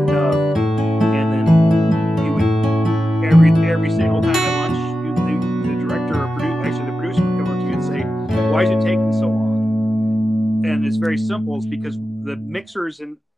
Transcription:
0, 0, Header, 1, 2, 480
1, 0, Start_track
1, 0, Key_signature, 3, "major"
1, 0, Tempo, 463679
1, 546, Time_signature, 4, 2, 24, 8
1, 4868, Tempo, 486618
1, 6788, Tempo, 544465
1, 8228, Tempo, 581395
1, 12268, End_track
2, 0, Start_track
2, 0, Title_t, "Steel-string acoustic guitar"
2, 0, Program_c, 0, 25
2, 0, Note_on_c, 0, 50, 72
2, 0, Note_on_c, 0, 55, 84
2, 0, Note_on_c, 0, 71, 61
2, 80, Note_on_c, 0, 62, 69
2, 308, Note_off_c, 0, 71, 0
2, 333, Note_on_c, 0, 71, 67
2, 523, Note_off_c, 0, 62, 0
2, 530, Note_off_c, 0, 71, 0
2, 544, Note_off_c, 0, 55, 0
2, 552, Note_off_c, 0, 50, 0
2, 570, Note_on_c, 0, 45, 65
2, 575, Note_on_c, 0, 64, 50
2, 804, Note_on_c, 0, 61, 49
2, 1039, Note_on_c, 0, 57, 53
2, 1041, Note_off_c, 0, 64, 0
2, 1045, Note_on_c, 0, 64, 50
2, 1512, Note_on_c, 0, 52, 56
2, 1526, Note_on_c, 0, 71, 52
2, 1753, Note_off_c, 0, 64, 0
2, 1767, Note_on_c, 0, 64, 49
2, 1969, Note_off_c, 0, 57, 0
2, 1982, Note_on_c, 0, 57, 54
2, 2232, Note_off_c, 0, 61, 0
2, 2249, Note_on_c, 0, 61, 50
2, 2433, Note_off_c, 0, 57, 0
2, 2438, Note_off_c, 0, 52, 0
2, 2445, Note_off_c, 0, 71, 0
2, 2447, Note_off_c, 0, 61, 0
2, 2463, Note_off_c, 0, 45, 0
2, 2474, Note_off_c, 0, 64, 0
2, 2476, Note_on_c, 0, 45, 64
2, 2487, Note_on_c, 0, 64, 54
2, 2727, Note_on_c, 0, 61, 49
2, 2945, Note_off_c, 0, 64, 0
2, 2951, Note_on_c, 0, 57, 55
2, 2957, Note_on_c, 0, 64, 51
2, 3422, Note_on_c, 0, 52, 54
2, 3433, Note_on_c, 0, 71, 55
2, 3665, Note_off_c, 0, 64, 0
2, 3677, Note_on_c, 0, 64, 52
2, 4132, Note_off_c, 0, 45, 0
2, 4145, Note_on_c, 0, 45, 52
2, 4354, Note_off_c, 0, 52, 0
2, 4359, Note_off_c, 0, 57, 0
2, 4360, Note_off_c, 0, 71, 0
2, 4365, Note_off_c, 0, 64, 0
2, 4367, Note_off_c, 0, 61, 0
2, 4369, Note_off_c, 0, 45, 0
2, 4373, Note_on_c, 0, 47, 61
2, 4381, Note_on_c, 0, 64, 53
2, 4493, Note_off_c, 0, 64, 0
2, 4493, Note_on_c, 0, 66, 43
2, 4618, Note_on_c, 0, 62, 47
2, 4851, Note_off_c, 0, 66, 0
2, 4852, Note_on_c, 0, 59, 53
2, 4864, Note_on_c, 0, 66, 50
2, 5322, Note_on_c, 0, 54, 54
2, 5331, Note_on_c, 0, 71, 50
2, 5562, Note_off_c, 0, 66, 0
2, 5574, Note_on_c, 0, 66, 48
2, 5782, Note_off_c, 0, 59, 0
2, 5793, Note_on_c, 0, 59, 52
2, 6031, Note_off_c, 0, 62, 0
2, 6043, Note_on_c, 0, 62, 44
2, 6254, Note_off_c, 0, 59, 0
2, 6255, Note_off_c, 0, 47, 0
2, 6255, Note_off_c, 0, 54, 0
2, 6258, Note_off_c, 0, 62, 0
2, 6259, Note_off_c, 0, 71, 0
2, 6263, Note_off_c, 0, 66, 0
2, 6281, Note_on_c, 0, 47, 58
2, 6291, Note_on_c, 0, 66, 46
2, 6535, Note_on_c, 0, 62, 46
2, 6777, Note_on_c, 0, 59, 49
2, 6782, Note_off_c, 0, 66, 0
2, 6793, Note_on_c, 0, 66, 45
2, 7244, Note_on_c, 0, 54, 49
2, 7256, Note_on_c, 0, 71, 44
2, 7488, Note_off_c, 0, 66, 0
2, 7498, Note_on_c, 0, 66, 42
2, 7723, Note_off_c, 0, 47, 0
2, 7739, Note_on_c, 0, 49, 46
2, 7969, Note_off_c, 0, 49, 0
2, 7972, Note_on_c, 0, 47, 43
2, 8192, Note_off_c, 0, 59, 0
2, 8195, Note_off_c, 0, 54, 0
2, 8196, Note_off_c, 0, 62, 0
2, 8201, Note_off_c, 0, 71, 0
2, 8203, Note_off_c, 0, 66, 0
2, 8226, Note_off_c, 0, 47, 0
2, 8231, Note_on_c, 0, 45, 50
2, 8249, Note_on_c, 0, 57, 44
2, 8268, Note_on_c, 0, 61, 43
2, 8280, Note_on_c, 0, 64, 39
2, 8298, Note_on_c, 0, 73, 41
2, 11742, Note_off_c, 0, 45, 0
2, 11760, Note_off_c, 0, 57, 0
2, 11779, Note_off_c, 0, 61, 0
2, 11791, Note_off_c, 0, 64, 0
2, 11809, Note_off_c, 0, 73, 0
2, 12268, End_track
0, 0, End_of_file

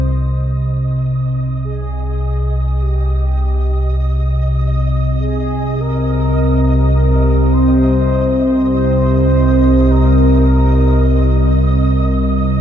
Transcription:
0, 0, Header, 1, 4, 480
1, 0, Start_track
1, 0, Key_signature, -3, "minor"
1, 0, Tempo, 1176471
1, 204, Time_signature, 4, 2, 24, 8
1, 5142, End_track
2, 0, Start_track
2, 0, Title_t, "Synth texture"
2, 0, Program_c, 0, 99
2, 0, Note_on_c, 0, 75, 80
2, 5142, Note_off_c, 0, 75, 0
2, 5142, End_track
3, 0, Start_track
3, 0, Title_t, "Soft synth lead"
3, 0, Program_c, 1, 80
3, 0, Note_on_c, 1, 72, 110
3, 180, Note_off_c, 1, 72, 0
3, 180, Note_on_c, 1, 72, 74
3, 188, Note_off_c, 1, 72, 0
3, 671, Note_on_c, 1, 68, 91
3, 1150, Note_on_c, 1, 67, 87
3, 1156, Note_off_c, 1, 68, 0
3, 1877, Note_off_c, 1, 67, 0
3, 2123, Note_on_c, 1, 68, 95
3, 2367, Note_on_c, 1, 70, 109
3, 2373, Note_off_c, 1, 68, 0
3, 2839, Note_off_c, 1, 70, 0
3, 2842, Note_on_c, 1, 70, 89
3, 3073, Note_on_c, 1, 72, 108
3, 3079, Note_off_c, 1, 70, 0
3, 3559, Note_off_c, 1, 72, 0
3, 3560, Note_on_c, 1, 72, 108
3, 4042, Note_on_c, 1, 70, 98
3, 4048, Note_off_c, 1, 72, 0
3, 5003, Note_off_c, 1, 70, 0
3, 5142, End_track
4, 0, Start_track
4, 0, Title_t, "Synth drone"
4, 0, Program_c, 2, 95
4, 0, Note_on_c, 2, 36, 68
4, 0, Note_on_c, 2, 48, 68
4, 5142, Note_off_c, 2, 36, 0
4, 5142, Note_off_c, 2, 48, 0
4, 5142, End_track
0, 0, End_of_file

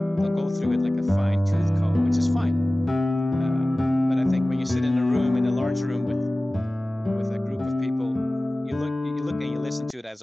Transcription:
0, 0, Header, 1, 2, 480
1, 0, Start_track
1, 0, Key_signature, 1, "major"
1, 0, Tempo, 890208
1, 588, Time_signature, 2, 2, 24, 8
1, 1546, Tempo, 921659
1, 3466, Tempo, 1043478
1, 3946, Tempo, 1123596
1, 4426, Tempo, 1188119
1, 4905, End_track
2, 0, Start_track
2, 0, Title_t, "Nylon-string guitar"
2, 0, Program_c, 0, 24
2, 0, Note_on_c, 0, 52, 88
2, 0, Note_on_c, 0, 55, 86
2, 86, Note_off_c, 0, 55, 0
2, 93, Note_on_c, 0, 55, 85
2, 344, Note_on_c, 0, 59, 74
2, 566, Note_off_c, 0, 52, 0
2, 580, Note_off_c, 0, 55, 0
2, 581, Note_on_c, 0, 43, 94
2, 585, Note_off_c, 0, 59, 0
2, 819, Note_on_c, 0, 52, 87
2, 1050, Note_on_c, 0, 59, 95
2, 1289, Note_off_c, 0, 59, 0
2, 1296, Note_on_c, 0, 59, 73
2, 1521, Note_off_c, 0, 43, 0
2, 1543, Note_off_c, 0, 59, 0
2, 1544, Note_off_c, 0, 52, 0
2, 1548, Note_on_c, 0, 48, 106
2, 1782, Note_on_c, 0, 52, 82
2, 2016, Note_off_c, 0, 48, 0
2, 2023, Note_on_c, 0, 48, 96
2, 2027, Note_off_c, 0, 52, 0
2, 2264, Note_on_c, 0, 54, 66
2, 2488, Note_off_c, 0, 48, 0
2, 2498, Note_on_c, 0, 47, 105
2, 2502, Note_off_c, 0, 54, 0
2, 2732, Note_on_c, 0, 55, 85
2, 2972, Note_on_c, 0, 62, 81
2, 3206, Note_off_c, 0, 62, 0
2, 3212, Note_on_c, 0, 62, 70
2, 3440, Note_off_c, 0, 47, 0
2, 3459, Note_on_c, 0, 45, 79
2, 3461, Note_off_c, 0, 55, 0
2, 3463, Note_off_c, 0, 62, 0
2, 3695, Note_on_c, 0, 55, 64
2, 3928, Note_off_c, 0, 45, 0
2, 3943, Note_off_c, 0, 55, 0
2, 3943, Note_on_c, 0, 48, 72
2, 4183, Note_on_c, 0, 57, 52
2, 4410, Note_off_c, 0, 48, 0
2, 4423, Note_on_c, 0, 50, 63
2, 4427, Note_off_c, 0, 57, 0
2, 4660, Note_on_c, 0, 57, 59
2, 4905, Note_off_c, 0, 50, 0
2, 4905, Note_off_c, 0, 57, 0
2, 4905, End_track
0, 0, End_of_file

